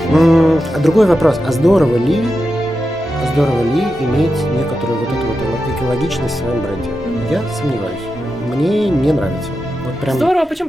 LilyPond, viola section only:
\new Staff \with { instrumentName = "Viola section" } { \time 3/4 \key f \major \tempo 4 = 175 c'16 e'8. d'4 c'4 | d'4 c'4 a4 | c'8 e'8 f'4 e'4 | fis'4 g'4 fis'4 |
d'16 e'8. d'4 bes'4 | g'4 a'4 g'4 | d'16 e'8. d'4 c'4 | e'4 f'4 e'4 |
bes16 d'8. f'8 d'8 e'4 | e'2 f'4 | }